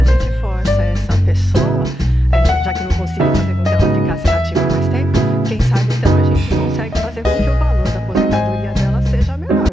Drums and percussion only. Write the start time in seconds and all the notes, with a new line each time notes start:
0.05 snare
0.20 brush sweep, snare
0.65 snare, hi-hat pedal
0.95 snare
1.10 brush sweep, snare
1.55 snare, hi-hat pedal
1.85 snare
1.99 brush sweep, snare
2.45 snare, hi-hat pedal
2.75 snare
2.90 brush sweep, snare
3.34 snare, hi-hat pedal
3.65 snare
3.79 brush sweep, snare
4.25 snare, hi-hat pedal
4.55 snare
4.69 brush sweep, snare
5.14 snare, hi-hat pedal
5.44 snare
5.60 snare
5.75 snare
5.90 snare
6.05 snare, hi-hat pedal
6.35 kick, crash
6.50 brush sweep, snare
6.95 snare, hi-hat pedal
7.25 kick, ride
7.40 brush sweep
7.85 snare, hi-hat pedal
8.15 snare
8.31 brush sweep, snare
8.76 snare, hi-hat pedal
9.05 snare
9.20 brush sweep, snare
9.65 snare, hi-hat pedal